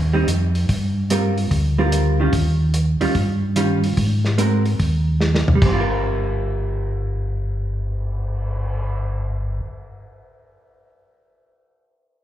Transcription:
Already playing: tonewheel organ D#2
0.13 hollow-body jazz guitar G3 C4 D#4
0.27 tonewheel organ F2, closed hi-hat
0.55 open hi-hat
0.69 tonewheel organ G2, kick, open hi-hat
1.10 hollow-body jazz guitar G3 C4 F4 A#4, closed hi-hat
1.38 open hi-hat
1.51 tonewheel organ D2, kick, open hi-hat
1.78 hollow-body jazz guitar G3 C4 F4 A#4
1.92 closed hi-hat
2.20 hollow-body jazz guitar D#3 G3 C#4 F4
2.33 tonewheel organ D#2, kick, open hi-hat
2.74 closed hi-hat
3.00 tonewheel organ D#2, hollow-body jazz guitar D#3 G3 C#4 F4, open hi-hat
3.15 tonewheel organ G2, kick, open hi-hat
3.56 hollow-body jazz guitar D#3 G3 C#4 F4, closed hi-hat
3.84 open hi-hat
3.97 tonewheel organ G#2, kick, open hi-hat
4.25 snare
4.38 hollow-body jazz guitar G#3 C4 F#4 A#4, closed hi-hat
4.66 open hi-hat
4.80 tonewheel organ D#2, kick, open hi-hat
5.21 snare
5.35 snare
5.48 tonewheel organ D#2, floor tom
5.55 hollow-body jazz guitar G3
5.62 tonewheel organ G1, hollow-body jazz guitar C4, kick, crash
5.73 hollow-body jazz guitar F4
5.80 hollow-body jazz guitar A#4
5.89 cymbal swell

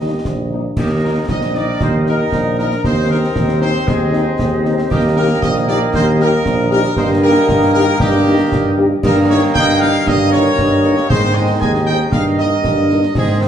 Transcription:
Already playing: tuba D#2, trombone section G3 D#4, euphonium G4, woodwind section G4 D#5, trumpet section D#5
0.00 french horn section G3 A#3 D#4
0.25 tuba A#1, concert bass drum, snare
0.51 french horn section G3 A#3 D#4
0.76 tuba D#2, trombone section D#3 D#4, trumpet section G4, woodwind section A#4 D#5, concert bass drum, snare, crash
1.03 french horn section A#3 D#4, trumpet section A#4
1.28 tuba A#1, woodwind section A#4 D#5, trumpet section D#5, concert bass drum, snare
1.41 snare
1.54 french horn section A#3 D#4, trumpet section D5, snare
1.80 tuba D#2, trumpet section C5, concert bass drum, snare
2.06 french horn section A#3 D#4, trumpet section A#4, snare
2.32 tuba A#1, concert bass drum, snare
2.58 french horn section A#3 D#4, trumpet section A#4, snare
2.71 snare
2.84 tuba D#2, trombone section D#3 C4, woodwind section C5 D#5, trumpet section C5, concert bass drum, snare
3.09 french horn section G#3 C4 D#4, trumpet section A#4
3.36 tuba D#2, concert bass drum, snare
3.49 snare
3.61 french horn section G#3 C4 D#4, trumpet section C5, snare
3.87 tuba D#2, trumpet section G#4, woodwind section C5 D#5, concert bass drum, snare
4.13 french horn section G#3 C4 D#4, snare
4.39 tuba D#2, concert bass drum, snare
4.64 french horn section G#3 C4 D#4, snare
4.78 snare
4.90 tuba D#2, trombone section D#3 A#3, trumpet section G4, woodwind section A#4 D#5, concert bass drum, snare, crash
5.16 french horn section A#3 D#4 G4, trumpet section A#4
5.42 tuba A#1, woodwind section A#4 D#5, trumpet section D#5, concert bass drum, snare
5.55 snare
5.67 french horn section A#3 D#4 G4, trumpet section D5, snare
5.94 tuba D#2, trumpet section C5, concert bass drum, snare
6.19 french horn section A#3 D#4 G4, trumpet section A#4, snare
6.45 tuba A#1, concert bass drum, snare
6.71 french horn section A#3 D#4 G4, trumpet section A#4, snare
6.84 snare
6.96 tuba G2, trombone section D#3 A#3, woodwind section A#4 D#5, trumpet section C5, concert bass drum, snare
7.22 french horn section A#3 D#4 G4, trumpet section A#4
7.48 tuba G2, concert bass drum, snare
7.62 snare
7.74 french horn section A#3 D#4 G4, trumpet section A#4, snare
7.99 tuba G2, trumpet section G4, woodwind section A#4 D#5, concert bass drum, snare
8.26 french horn section A#3 D#4 G4
8.51 tuba G2, concert bass drum, snare
8.77 french horn section A#3 D#4 G4
9.03 tuba G2, trombone section D#3 A#3, woodwind section A#4 D#5, trumpet section A#4, concert bass drum, snare, crash
9.28 french horn section A#3 D#4 A#4, trumpet section C#5
9.54 tuba G2, woodwind section A#4 D#5, trumpet section G5, concert bass drum, snare
9.69 snare
9.80 french horn section A#3 D#4 A#4, trumpet section F5, snare
10.07 tuba G2, woodwind section A#4 D#5, trumpet section D#5, concert bass drum, snare
10.31 french horn section A#3 D#4 A#4, trumpet section C#5, snare
10.58 tuba G2, concert bass drum, snare
10.84 french horn section A#3 D#4 A#4, snare
10.97 snare
11.09 tuba G#2, trombone section D#3 G#3, woodwind section G#4 D#5, trumpet section C5, concert bass drum, snare
11.34 french horn section C4 D#4 G#4, trumpet section D#5
11.61 tuba D#2, woodwind section G#4 D#5, trumpet section G#5, concert bass drum, snare
11.75 snare
11.86 french horn section C4 D#4 G#4, trumpet section G5, snare
12.12 tuba G2, trombone section A#3, woodwind section A#4 D#5, trumpet section F5, concert bass drum, snare
12.38 french horn section A#3 D#4 A#4, trumpet section D#5, snare
12.64 tuba G2, concert bass drum, snare
12.90 french horn section A#3 D#4 A#4, snare
13.03 snare
13.15 tuba G#2, trombone section D#3 C4, trumpet section G#4, woodwind section C5 D#5, concert bass drum, snare, crash
13.41 french horn section C4 D#4 G#4, trumpet section C5

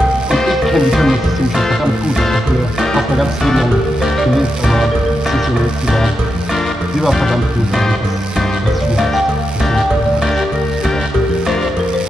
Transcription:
0.00 fingered electric bass C2, marimba G5, bombo low, cowbell, high conga
0.30 transistor combo organ D#4 G4 C5, clarinet C5, bombo rim, cowbell, high conga, short guiro
0.46 short guiro
0.62 fingered electric bass D#2, clarinet A#4, bombo rim, cowbell, high conga, long guiro
0.92 fingered electric bass D#2, transistor combo organ D#4 G4 C5, clarinet C5, bombo low, bombo rim, cowbell, high conga, low conga, short guiro
1.09 short guiro
1.23 fingered electric bass F2, bombo low, cowbell, high conga, long guiro
1.54 transistor combo organ F4 A4 C5, bombo rim, cowbell, high conga, short guiro
1.71 short guiro
1.85 fingered electric bass A2, cowbell, high conga, long guiro
2.16 fingered electric bass A2, transistor combo organ F4 A4 C5, bombo low, bombo rim, cowbell, high conga, low timbale, short guiro
2.32 short guiro
2.47 fingered electric bass D#2, bombo low, cowbell, high conga, long guiro
2.62 low conga
2.78 transistor combo organ D#4 G4 A#4, bombo rim, cowbell, high conga, high timbale, short guiro
2.94 high conga, high timbale, short guiro
3.09 fingered electric bass D2, cowbell, long guiro
3.25 low conga, low timbale
3.40 fingered electric bass A1, transistor combo organ D4 F#4 A4, bombo low, bombo rim, cowbell, short guiro
3.56 low conga, low timbale, short guiro
3.71 fingered electric bass G1, marimba G4, bombo low, cowbell, high conga, long guiro
3.85 fingered electric bass D2, marimba A#4
4.00 transistor combo organ D4 G4 A#4, marimba C5, bombo rim, cowbell, high conga, short guiro
4.18 marimba D5, short guiro
4.33 fingered electric bass D2, bombo rim, cowbell, high conga, long guiro
4.63 fingered electric bass D2, transistor combo organ D4 G4 A#4, bombo low, bombo rim, cowbell, high conga, low timbale, short guiro
4.78 marimba D5, short guiro
4.92 fingered electric bass G1, marimba A#4, bombo low, cowbell
4.96 high conga, long guiro
5.06 marimba A#4
5.10 fingered electric bass D2
5.25 transistor combo organ D4 G4 A#4, bombo rim, cowbell, high conga, short guiro
5.42 short guiro
5.56 fingered electric bass D2, bombo rim, cowbell, high conga, long guiro
5.87 fingered electric bass D2, transistor combo organ D4 G4 A#4, bombo low, bombo rim, cowbell, high conga, low conga, low timbale, short guiro
6.04 short guiro
6.19 fingered electric bass A#1, bombo low, cowbell, high conga, long guiro
6.35 fingered electric bass F2
6.49 transistor combo organ D4 F4 A#4, bombo rim, cowbell, high conga, short guiro
6.65 short guiro
6.81 fingered electric bass F2, cowbell, high conga, long guiro
7.11 fingered electric bass F2, transistor combo organ D4 F4 G4, bombo low, bombo rim, cowbell, high conga, short guiro
7.27 short guiro
7.42 fingered electric bass C2, bombo low, cowbell, high conga, long guiro
7.58 fingered electric bass G2, low conga
7.73 transistor combo organ D#4 G4 C5, bombo rim, cowbell, high conga, short guiro
7.89 short guiro
8.05 fingered electric bass G2, cowbell, high conga, long guiro
8.35 fingered electric bass G2, transistor combo organ D#4 G4 C5, bombo low, bombo rim, cowbell, high conga, low conga, short guiro
8.53 short guiro
8.66 fingered electric bass G1, marimba C5, bombo low, cowbell, high conga, long guiro
8.81 fingered electric bass D2, marimba D5
8.98 transistor combo organ D4 G4 A#4, marimba F5, bombo rim, cowbell, high conga, short guiro
9.13 marimba G5, short guiro
9.28 fingered electric bass D2, cowbell, high conga, long guiro
9.60 fingered electric bass D2, transistor combo organ D4 G4 A#4, bombo low, bombo rim, cowbell, high conga, low timbale, short guiro
9.75 marimba G5, short guiro
9.90 fingered electric bass G1, marimba D5, bombo low, cowbell, high conga, long guiro
10.06 fingered electric bass D2, marimba D5
10.21 transistor combo organ D4 G4 A#4, bombo rim, cowbell, high conga, short guiro
10.37 clarinet G4, short guiro
10.52 fingered electric bass D2, clarinet A#4, cowbell, high conga, long guiro
10.83 fingered electric bass D2, transistor combo organ D4 G4 A#4, clarinet G4, bombo low, bombo rim, cowbell, high conga, low conga, short guiro
11.00 short guiro
11.14 fingered electric bass A#1, marimba G4, bombo low, cowbell, high conga, long guiro
11.29 fingered electric bass F2, marimba A#4
11.45 transistor combo organ D4 F4 A#4, marimba C5, bombo rim, cowbell, high conga, short guiro
11.61 marimba C5, short guiro
11.77 fingered electric bass F2, marimba A#4, cowbell, high conga, long guiro
11.94 marimba C5

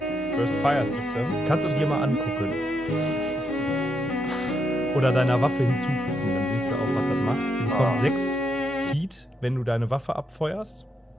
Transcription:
Already playing: cello D#4
0.09 steel-string acoustic guitar F#3 C#4 D#4 F#4
0.30 steel-string acoustic guitar C#4 D#4 F#4, cello C#4
0.49 steel-string acoustic guitar G#2 D#3 G#3 B3 D#4 G#4
0.89 steel-string acoustic guitar G#3 B3 D#4 G#4, cello B3
1.28 steel-string acoustic guitar G#2 D#3 G#3 B3 D#4 G#4, cello D#4
1.69 steel-string acoustic guitar G#3 B3 D#4 G#4
1.87 steel-string acoustic guitar G#3 B3 D#4 G#4
2.12 cello D#4
2.47 steel-string acoustic guitar G#3 B3 G#4
2.52 cello E4
2.87 steel-string acoustic guitar G#2 D#3 G#3 B3 D#4 G#4
2.92 cello D#4
3.07 steel-string acoustic guitar G#3 B3 D#4 G#4
3.27 steel-string acoustic guitar G#3 B3 D#4 G#4
3.47 steel-string acoustic guitar G#3 B3 D#4 G#4, cello C#4
3.67 steel-string acoustic guitar B2 D#3 F#3 B3 C#4 F#4
4.07 steel-string acoustic guitar F#3 B3 C#4 F#4, cello B3
4.46 steel-string acoustic guitar B2 D#3 F#3 B3 C#4 F#4, cello D#4
4.85 steel-string acoustic guitar F#3 B3 C#4 F#4
5.06 steel-string acoustic guitar F#3 B3 C#4 F#4, cello C#4
5.66 steel-string acoustic guitar F#3 B3 C#4 F#4, cello B3
6.07 steel-string acoustic guitar B2 D#3 F#3 B3 C#4 F#4, cello C#4
6.26 steel-string acoustic guitar F#3 B3 C#4 F#4
6.46 steel-string acoustic guitar F#3 C#4 F#4 G#4
6.66 cello B3, steel-string acoustic guitar C#4 F#4 G#4
6.86 steel-string acoustic guitar C#3 F#3 C#4 F#4 G#4
7.25 steel-string acoustic guitar F#3 C#4 F#4 G#4
7.29 cello A#3
7.65 steel-string acoustic guitar C#3 F#3 C#4 F#4 G#4, cello B3
8.05 steel-string acoustic guitar F#3 C#4 F#4 G#4, cello C#4
8.25 steel-string acoustic guitar C#4 F#4 G#4
8.85 steel-string acoustic guitar F#3 C#4 F#4 G#4

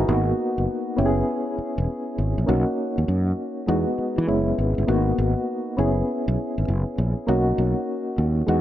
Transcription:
Already playing: synth keys F#4
0.07 fretless electric bass G#1, synth keys A#3 B3 D#4 F#4
0.58 fretless electric bass F#1
0.97 fretless electric bass F#1, synth keys B3 C#4 E4 G4
1.06 synth keys G#4
1.58 muted fretless electric bass stroke
1.78 fretless electric bass E1
2.18 fretless electric bass G#1
2.38 fretless electric bass A#1
2.46 fretless electric bass B1, synth keys A#3 C#4 D#4 F#4
2.98 fretless electric bass D#2
3.08 fretless electric bass F#2
3.67 fretless electric bass E2, synth keys G#3 B3 D#4 F#4
3.98 muted fretless electric bass stroke
4.18 fretless electric bass E3
4.27 fretless electric bass F#1, synth keys G#3 B3 C#4 E4
4.58 fretless electric bass G#1
4.78 fretless electric bass G1
4.87 fretless electric bass G#1, synth keys A#3 B3 D#4 F#4
5.18 fretless electric bass G#1
5.77 fretless electric bass F#1, synth keys B3 C#4 E4 G#4
6.28 fretless electric bass B1
6.58 fretless electric bass G#1
6.68 fretless electric bass F#1
6.98 fretless electric bass A#1
7.27 fretless electric bass B1, synth keys A#3 C#4 D#4 F#4
7.58 fretless electric bass B1
8.18 fretless electric bass D#2
8.46 fretless electric bass E2, synth keys G#3 B3 D#4 F#4

